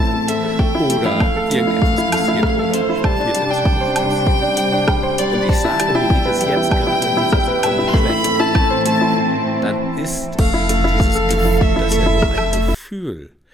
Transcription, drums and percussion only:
0.28 closed hi-hat medium
0.59 kick medium
0.90 closed hi-hat medium
1.20 kick loud
1.20 low woodblock medium
1.51 closed hi-hat medium
1.82 kick loud
2.12 closed hi-hat medium
2.12 low woodblock medium
2.43 kick medium
2.43 cross-stick medium
2.74 closed hi-hat medium
3.04 kick loud
3.04 low woodblock medium
3.35 closed hi-hat medium
3.65 kick loud
3.96 closed hi-hat medium
3.96 low woodblock medium
4.27 kick loud
4.57 closed hi-hat medium
4.88 kick loud
4.88 cross-stick medium
4.88 low woodblock medium
5.18 closed hi-hat medium
5.49 kick medium
5.80 closed hi-hat medium
5.80 low woodblock medium
6.10 kick loud
6.41 closed hi-hat medium
6.71 kick medium
6.71 low woodblock medium
7.02 closed hi-hat medium
7.33 kick loud
7.33 cross-stick medium
7.63 closed hi-hat medium
7.63 low woodblock medium
7.94 kick loud
8.24 closed hi-hat medium
8.55 kick loud
8.55 low woodblock medium
8.86 closed hi-hat medium
10.39 kick loud
10.39 crash medium
10.69 closed hi-hat medium
11.00 kick loud
11.31 closed hi-hat medium
11.61 kick loud
11.92 closed hi-hat medium
12.22 kick loud
12.22 cross-stick medium
12.38 low woodblock medium
12.53 closed hi-hat medium

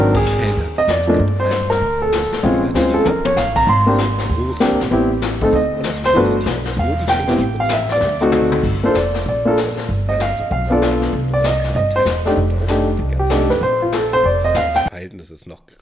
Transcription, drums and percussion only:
0.14 kick medium
0.14 crash medium
0.26 hi-hat pedal medium
0.45 snare soft
0.57 brush sweep soft
0.57 kick soft
0.88 snare medium
0.88 hi-hat pedal medium
1.19 brush sweep soft
1.19 kick soft
1.50 snare medium
1.50 hi-hat pedal soft
1.70 snare soft
1.81 brush sweep soft
1.81 kick soft
2.12 snare medium
2.12 hi-hat pedal medium
2.32 snare soft
2.43 brush sweep soft
2.43 kick soft
2.75 snare medium
2.75 hi-hat pedal medium
3.06 high tom soft
3.25 high tom medium
3.36 snare medium
3.36 hi-hat pedal medium
3.56 kick medium
3.56 crash medium
3.67 brush sweep soft
3.67 kick soft
3.98 snare medium
3.98 hi-hat pedal medium
4.18 snare soft
4.29 brush sweep soft
4.29 kick soft
4.60 snare medium
4.60 hi-hat pedal medium
4.80 snare soft
4.91 brush sweep soft
4.91 kick soft
5.22 snare medium
5.22 hi-hat pedal medium
5.41 kick medium
5.53 brush sweep soft
5.53 kick soft
5.83 snare medium
5.83 hi-hat pedal medium
6.04 snare soft
6.15 brush sweep soft
6.15 kick soft
6.46 snare medium
6.46 hi-hat pedal medium
6.65 snare soft
6.77 brush sweep soft
6.77 kick soft
7.07 snare medium
7.07 hi-hat pedal medium
7.27 snare soft
7.38 brush sweep soft
7.38 kick soft
7.69 snare medium
7.69 hi-hat pedal medium
7.89 snare soft
8.01 snare soft
8.32 hi-hat pedal medium
8.32 mid tom medium
8.52 mid tom medium
8.63 brush sweep soft
8.63 kick medium
8.63 crash medium
8.95 snare medium
8.95 hi-hat pedal soft
9.14 snare soft
9.26 brush sweep soft
9.26 kick soft
9.57 snare medium
9.57 hi-hat pedal medium
9.77 snare soft
9.89 brush sweep soft
9.89 kick soft
10.20 snare medium
10.20 hi-hat pedal soft
10.51 brush sweep soft
10.51 kick soft
10.82 snare medium
10.82 hi-hat pedal medium
11.01 snare soft
11.13 brush sweep soft
11.13 kick soft
11.44 snare medium
11.44 hi-hat pedal soft
11.64 snare soft
11.75 brush sweep soft
11.75 kick soft
12.06 snare medium
12.06 hi-hat pedal medium
12.26 snare soft
12.37 brush sweep soft
12.37 kick soft
12.68 snare medium
12.68 hi-hat pedal medium
12.99 brush sweep soft
12.99 kick soft
13.30 snare medium
13.30 hi-hat pedal medium
13.50 snare soft
13.61 brush sweep soft
13.61 kick soft
13.92 snare medium
13.92 hi-hat pedal soft
14.23 brush sweep soft
14.23 kick soft
14.54 snare medium
14.54 hi-hat pedal medium
14.74 snare soft

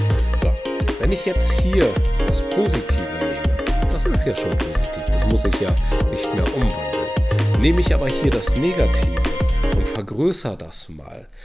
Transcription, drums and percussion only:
0.10 kick loud
0.10 closed hi-hat soft
0.19 open hi-hat loud
0.19 shaker medium
0.33 cross-stick medium
0.33 shaker soft
0.42 kick loud
0.42 closed hi-hat medium
0.42 shaker soft
0.57 shaker soft
0.65 open hi-hat loud
0.65 shaker medium
0.80 kick medium
0.80 closed hi-hat medium
0.80 shaker soft
0.89 snare loud
0.89 shaker soft
1.03 cross-stick medium
1.12 open hi-hat loud
1.12 shaker medium
1.27 shaker soft
1.35 closed hi-hat medium
1.35 shaker soft
1.50 cross-stick medium
1.50 closed hi-hat soft
1.58 kick loud
1.58 open hi-hat loud
1.58 shaker medium
1.73 cross-stick medium
1.73 closed hi-hat medium
1.73 shaker soft
1.82 snare loud
1.82 shaker soft
1.96 kick loud
1.96 closed hi-hat soft
2.05 open hi-hat loud
2.05 shaker medium
2.20 shaker soft
2.28 kick loud
2.28 closed hi-hat medium
2.28 shaker soft
2.43 closed hi-hat soft
2.43 shaker soft
2.51 open hi-hat loud
2.51 shaker medium
2.66 kick medium
2.66 closed hi-hat medium
2.66 shaker soft
2.75 snare loud
2.75 shaker soft
2.89 cross-stick medium
2.98 open hi-hat loud
2.98 shaker medium
3.12 shaker soft
3.21 closed hi-hat medium
3.21 shaker soft
3.36 closed hi-hat soft
3.36 shaker soft
3.44 kick loud
3.44 open hi-hat loud
3.44 shaker medium
3.59 cross-stick medium
3.59 closed hi-hat medium
3.59 shaker soft
3.68 snare loud
3.68 shaker soft
3.82 kick loud
3.82 closed hi-hat soft
3.91 open hi-hat loud
3.91 shaker medium
4.05 cross-stick medium
4.05 shaker soft
4.14 kick loud
4.14 closed hi-hat medium
4.14 shaker soft
4.29 shaker soft
4.37 open hi-hat loud
4.37 shaker medium
4.52 kick medium
4.52 closed hi-hat medium
4.52 shaker soft
4.61 snare loud
4.61 shaker soft
4.75 cross-stick medium
4.84 open hi-hat loud
4.84 shaker medium
4.98 shaker soft
5.07 closed hi-hat medium
5.07 shaker soft
5.22 cross-stick soft
5.22 closed hi-hat soft
5.30 kick loud
5.30 open hi-hat loud
5.30 shaker medium
5.45 cross-stick medium
5.45 closed hi-hat medium
5.45 shaker soft
5.54 snare loud
5.54 shaker soft
5.68 kick loud
5.68 closed hi-hat medium
5.77 open hi-hat loud
5.77 shaker medium
5.92 shaker soft
6.00 kick loud
6.00 closed hi-hat medium
6.00 shaker soft
6.15 shaker soft
6.23 open hi-hat loud
6.23 shaker medium
6.38 kick medium
6.38 closed hi-hat medium
6.38 shaker soft
6.47 snare loud
6.47 shaker soft
6.62 cross-stick medium
6.70 open hi-hat loud
6.70 shaker medium
6.85 shaker soft
6.93 closed hi-hat medium
6.93 shaker soft
7.08 closed hi-hat soft
7.16 kick loud
7.16 open hi-hat loud
7.16 shaker medium
7.31 cross-stick medium
7.31 closed hi-hat medium
7.31 shaker soft
7.40 snare loud
7.40 shaker soft
7.54 kick loud
7.54 closed hi-hat medium
7.63 open hi-hat loud
7.63 shaker medium
7.77 cross-stick medium
7.77 shaker soft
7.86 kick loud
7.86 closed hi-hat medium
7.86 shaker soft
8.01 shaker soft
8.09 open hi-hat loud
8.09 shaker medium
8.24 kick medium
8.24 closed hi-hat medium
8.24 shaker soft
8.33 snare loud
8.33 shaker soft
8.47 cross-stick medium
8.56 open hi-hat loud
8.56 shaker medium
8.71 shaker soft
8.79 closed hi-hat medium
8.79 shaker soft
8.94 cross-stick soft
8.94 closed hi-hat soft
9.02 kick loud
9.02 open hi-hat loud
9.02 shaker medium
9.17 cross-stick medium
9.17 closed hi-hat medium
9.17 shaker soft
9.26 snare loud
9.26 shaker soft
9.40 kick loud
9.40 closed hi-hat medium
9.49 open hi-hat loud
9.49 shaker medium
9.63 shaker soft
9.72 kick loud
9.72 closed hi-hat medium
9.72 shaker soft
9.87 closed hi-hat soft
9.87 shaker soft

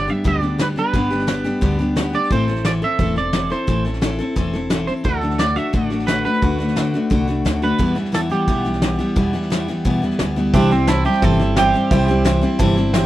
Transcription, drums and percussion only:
0.08 snare soft
0.25 kick medium
0.25 snare soft
0.42 snare soft
0.59 snare loud
0.59 hi-hat pedal medium
0.77 snare soft
0.93 kick medium
0.93 snare soft
1.11 snare soft
1.20 snare soft
1.28 snare medium
1.28 hi-hat pedal medium
1.45 snare soft
1.62 kick medium
1.62 snare soft
1.80 snare soft
1.96 snare loud
1.96 hi-hat pedal medium
2.14 snare soft
2.31 kick medium
2.31 snare soft
2.48 snare soft
2.56 snare soft
2.65 snare medium
2.65 hi-hat pedal medium
2.82 snare soft
2.99 kick loud
2.99 snare soft
3.16 snare soft
3.33 snare loud
3.33 hi-hat pedal medium
3.51 snare soft
3.68 kick loud
3.68 snare soft
3.85 snare soft
3.94 snare soft
4.02 snare loud
4.02 hi-hat pedal medium
4.19 snare soft
4.36 kick medium
4.36 snare soft
4.54 snare soft
4.70 snare loud
4.70 hi-hat pedal medium
4.88 snare soft
5.04 kick loud
5.04 snare soft
5.22 snare soft
5.31 snare soft
5.39 snare medium
5.39 hi-hat pedal medium
5.56 snare soft
5.73 kick medium
5.73 snare soft
5.91 snare soft
6.00 snare soft
6.08 snare loud
6.08 hi-hat pedal medium
6.25 snare soft
6.33 snare soft
6.42 kick loud
6.42 snare soft
6.60 snare soft
6.68 snare soft
6.76 snare medium
6.76 hi-hat pedal medium
6.94 snare soft
7.11 kick medium
7.11 snare soft
7.28 snare soft
7.46 snare loud
7.46 hi-hat pedal medium
7.62 snare soft
7.79 kick medium
7.79 snare soft
7.96 snare soft
8.05 snare soft
8.14 snare loud
8.14 hi-hat pedal medium
8.31 snare soft
8.48 kick medium
8.48 snare soft
8.65 snare soft
8.73 snare soft
8.82 snare loud
8.82 hi-hat pedal medium
9.00 snare soft
9.16 kick medium
9.16 snare soft
9.34 snare soft
9.43 snare soft
9.52 snare loud
9.52 hi-hat pedal medium
9.69 snare soft
9.85 kick loud
9.85 snare soft
10.03 snare soft
10.11 snare soft
10.19 snare loud
10.19 hi-hat pedal medium
10.36 snare soft
10.53 kick loud
10.53 snare soft
10.71 snare soft
10.87 snare loud
10.87 hi-hat pedal medium
11.05 snare soft
11.13 snare soft
11.22 kick loud
11.22 snare soft
11.39 snare soft
11.57 snare loud
11.57 hi-hat pedal medium
11.74 snare soft
11.91 kick loud
11.91 snare soft
12.08 snare soft
12.25 snare loud
12.25 hi-hat pedal medium
12.42 snare soft
12.60 kick loud
12.60 snare soft
12.77 snare soft
12.94 snare loud
12.94 hi-hat pedal medium

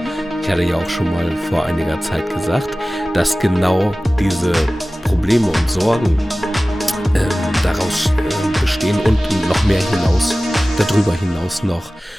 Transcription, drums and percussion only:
4.05 kick loud
4.05 closed hi-hat medium
4.05 shaker soft
4.18 cross-stick soft
4.30 closed hi-hat medium
4.30 open hi-hat loud
4.30 shaker medium
4.43 shaker soft
4.56 kick loud
4.56 snare loud
4.56 clap loud
4.56 shaker soft
4.68 cross-stick medium
4.68 snare soft
4.80 closed hi-hat medium
4.80 open hi-hat medium
4.80 shaker medium
4.93 closed hi-hat soft
4.93 shaker soft
5.06 kick loud
5.06 cross-stick soft
5.06 closed hi-hat medium
5.06 shaker soft
5.30 open hi-hat medium
5.30 open hi-hat loud
5.30 shaker medium
5.43 shaker soft
5.55 kick loud
5.55 cross-stick medium
5.55 snare loud
5.55 clap loud
5.55 shaker soft
5.80 closed hi-hat medium
5.80 open hi-hat medium
5.80 shaker medium
5.93 cross-stick medium
5.93 shaker soft
6.05 kick loud
6.05 closed hi-hat medium
6.05 shaker soft
6.18 snare soft
6.30 closed hi-hat medium
6.30 open hi-hat loud
6.30 shaker medium
6.43 cross-stick medium
6.43 shaker soft
6.55 kick loud
6.55 snare loud
6.55 clap loud
6.55 closed hi-hat medium
6.55 shaker soft
6.68 snare soft
6.80 cross-stick soft
6.80 closed hi-hat medium
6.80 open hi-hat loud
6.80 shaker medium
6.93 shaker soft
7.05 kick loud
7.05 closed hi-hat medium
7.05 shaker soft
7.30 cross-stick medium
7.30 closed hi-hat medium
7.30 open hi-hat loud
7.30 shaker medium
7.43 shaker soft
7.55 kick loud
7.55 snare loud
7.55 clap loud
7.55 closed hi-hat medium
7.55 shaker soft
7.68 cross-stick soft
7.80 snare medium
7.80 closed hi-hat medium
7.80 open hi-hat loud
7.80 shaker medium
7.93 shaker soft
8.06 kick loud
8.06 closed hi-hat medium
8.06 shaker soft
8.18 cross-stick medium
8.30 closed hi-hat medium
8.30 open hi-hat loud
8.30 shaker medium
8.43 shaker soft
8.56 kick loud
8.56 cross-stick medium
8.56 snare loud
8.56 clap loud
8.56 closed hi-hat medium
8.56 shaker soft
8.68 snare soft
8.81 closed hi-hat medium
8.81 open hi-hat loud
8.81 shaker medium
8.93 closed hi-hat soft
8.93 shaker soft
9.05 kick loud
9.05 cross-stick medium
9.05 closed hi-hat medium
9.05 shaker soft
9.30 open hi-hat medium
9.30 open hi-hat loud
9.30 shaker medium
9.43 cross-stick medium
9.43 shaker soft
9.55 kick loud
9.55 snare loud
9.55 clap loud
9.55 shaker soft
9.80 snare loud
9.80 closed hi-hat medium
9.80 open hi-hat loud
9.80 shaker medium
9.86 snare medium
9.86 closed hi-hat medium
9.93 cross-stick medium
9.93 snare medium
9.93 closed hi-hat medium
9.93 shaker soft
9.99 snare medium
9.99 closed hi-hat medium
10.05 kick loud
10.05 closed hi-hat medium
10.05 shaker soft
10.18 snare medium
10.30 cross-stick medium
10.30 closed hi-hat medium
10.30 open hi-hat loud
10.30 shaker medium
10.43 shaker soft
10.55 kick loud
10.55 snare loud
10.55 clap loud
10.55 closed hi-hat medium
10.55 shaker soft
10.68 snare medium
10.80 cross-stick medium
10.80 closed hi-hat medium
10.80 open hi-hat loud
10.80 shaker medium
10.93 shaker soft

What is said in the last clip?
Ich hatte ja auch schon mal vor einiger Zeit gesagt, dass genau diese Probleme und Sorgen ähm, daraus äh, bestehen und noch mehr hinaus, darüber hinaus noch,